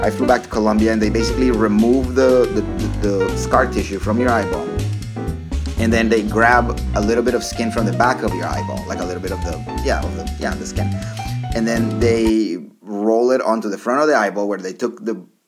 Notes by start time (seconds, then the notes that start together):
0.02 G2, ride
0.06 A4
0.19 D4, ride
0.27 E2, snare, hi-hat pedal, ride
0.53 D2, ride
0.67 A3 C4 D4 E4 G4
0.78 E2, snare, hi-hat pedal, ride
0.93 ride
1.02 B1 A3 B3 C4 D#4 F#4, ride
1.20 A#4
1.28 G1, snare, hi-hat pedal, ride
1.32 A4
1.53 A1 F#4, ride
1.77 C2, snare, hi-hat pedal, ride
1.93 snare, ride
2.02 E2, ride
2.19 A#4, snare
2.27 E1 G4, snare, hi-hat pedal, ride
2.44 ride
2.52 F#1
2.56 E4
2.68 G3 B3 D4 E4 F#4
2.77 G1, snare, hi-hat pedal, ride
2.94 ride
3.02 A1, ride
3.20 A#4
3.28 B1 A3 B3 C4 E4 G4, snare, hi-hat pedal, ride
3.32 A4
3.43 ride
3.52 C2 G#3 A#3 C4 D#4 F#4, ride
3.56 F#4
3.77 D#2, snare, hi-hat pedal, ride
3.93 ride
4.02 G2, ride
4.18 G3 A3 B3 D4 F#4 B4
4.26 F#2, snare, hi-hat pedal, ride
4.30 A#4
4.42 ride
4.52 E2 G#4, ride
4.67 E3 G#3 B3 D4 F#4
4.76 G#2, snare, hi-hat pedal, ride
4.93 ride
5.01 A2, ride
5.16 E3 A3 B3 C4 G4
5.27 E2, hi-hat pedal, mid tom
5.52 D2, snare
5.67 snare
5.77 F#2, snare, hi-hat pedal
5.90 G3 A3 B3 D4 F#4, kick, crash
6.02 D2
6.17 ride
6.26 A1, hi-hat pedal
6.31 F#5
6.40 A3 B3 D4 F#4, ride
6.45 D5
6.52 B1, ride
6.57 F#5
6.66 A3 B3 D4 F#4
6.77 C2, hi-hat pedal, ride
6.86 B1
6.94 G1 F5
7.02 D2 G#3 C4 D4 F4, ride
7.27 F2 F5, hi-hat pedal, ride
7.42 D5, muted upright bass stroke, ride
7.52 G2 F5, ride
7.77 B2 A#3 B3 D#4 F4, hi-hat pedal, ride
7.93 D#5, ride
8.02 C3 A#3 D4 D#4 G4, ride
8.27 A2, hi-hat pedal, ride
8.31 A#5
8.43 G5, ride
8.51 G2, ride
8.57 A#5
8.76 F2, hi-hat pedal, ride
8.90 A3 C4 E4 A4
8.96 F#5
9.02 F#2, ride
9.25 E2, hi-hat pedal, ride
9.32 A5
9.42 F#5, kick, ride
9.51 B1, ride
9.66 A3 C4 D#4 F#4 A5, muted upright bass stroke
9.76 C2, hi-hat pedal, ride
9.92 G5, ride
10.01 E2 G3 B3 D4 F#4, ride
10.18 F#5
10.26 D2, hi-hat pedal, ride
10.41 G3 B3 D4 F#4, ride
10.50 E2, ride
10.66 muted upright bass stroke
10.76 G2, hi-hat pedal, ride
10.80 G5
10.92 E5, ride
11.01 A2, ride
11.17 G5, ride
11.25 B2, hi-hat pedal
11.43 F#5
11.50 D3, ride
11.68 E5
11.75 A2 F#3 A3 C4 E4, hi-hat pedal, ride
11.91 ride
12.01 G2 F#3 A3 B3 D4, ride
12.16 muted upright bass stroke
12.25 B2 A#5, hi-hat pedal, ride